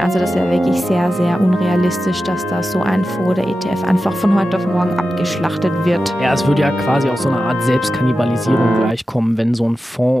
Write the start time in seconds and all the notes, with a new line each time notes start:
Already playing: F#3 F4 F5
0.18 F2 G#3 C#4
0.51 C4
0.82 G#2 G#3 C4 D#5
1.15 A#2
1.47 G#2 D#4 C5
1.79 F#2
2.10 F2 G#3 F4
2.42 G#2
2.74 G#2
3.06 A#2 C#4
3.38 A#2 F#3 A#3 A#4
3.70 F#2
4.01 G#2 F3 C#5
4.34 A#2
4.65 G#2 C4 D#5
4.98 F#2
5.29 G#2 D#3
5.61 C5
5.92 G2 G3 A#3 A#4
6.25 F2
6.55 G2 D#4 A#4
6.87 A#2
7.18 G#2 F3 C4 C5
7.51 A#2
7.82 G#2 D#3
8.14 G#2 G#4
8.45 A2 F3 F4 C5
8.77 F#3